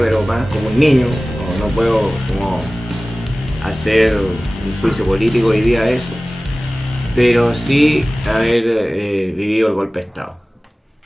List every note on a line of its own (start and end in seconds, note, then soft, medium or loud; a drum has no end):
0.00 0.47 G1 medium
0.00 0.50 G2 loud
0.00 0.30 A#4 loud
0.11 snare medium
0.28 0.49 C5 medium
0.28 mid tom medium
0.39 mid tom medium
0.50 1.06 C1 medium
0.50 1.09 C2 loud
0.50 1.66 C5 loud
0.50 snare loud
0.69 mid tom medium
0.87 mid tom loud
0.99 mid tom medium
1.10 1.66 D#1 medium
1.10 1.69 D#2 loud
1.10 snare loud
1.28 floor tom loud
1.49 snare loud
1.59 kick loud
1.69 2.25 C1 medium
1.69 2.28 C2 loud
1.69 kick loud
1.69 crash loud
2.08 crash medium
2.28 3.22 A#1 medium
2.28 3.25 A#2 loud
2.28 kick loud
2.28 crash medium
2.67 crash medium
2.89 snare loud
2.89 crash loud
3.26 3.47 C1 loud
3.26 3.47 C2 loud
3.26 kick loud
3.26 crash medium
3.48 4.41 D#1 loud
3.48 4.44 D#2 loud
3.48 kick loud
3.48 crash loud
3.86 snare soft
3.86 crash medium
4.07 kick loud
4.07 crash medium
4.45 5.00 G1 loud
4.45 5.03 G2 loud
4.45 kick loud
4.45 crash medium
4.67 crash loud
5.05 5.60 C1 loud
5.05 5.63 C2 medium
5.05 kick loud
5.05 crash medium
5.26 snare loud
5.26 crash medium
5.63 6.41 F1 loud
5.63 6.44 F2 loud
5.63 kick loud
5.63 crash medium
5.86 crash loud
6.24 snare soft
6.24 crash medium
6.45 7.01 C1 medium
6.45 7.04 C2 loud
6.45 kick loud
6.45 crash loud
6.84 crash medium
7.05 7.98 A#1 medium
7.05 8.01 A#2 loud
7.05 kick loud
7.05 crash loud
7.43 crash medium
7.65 snare loud
7.65 crash loud
8.02 8.23 C1 loud
8.02 8.23 C2 loud
8.02 kick loud
8.02 crash medium
8.23 8.52 D#1 loud
8.23 8.52 D#2 loud
8.23 kick loud
8.23 crash loud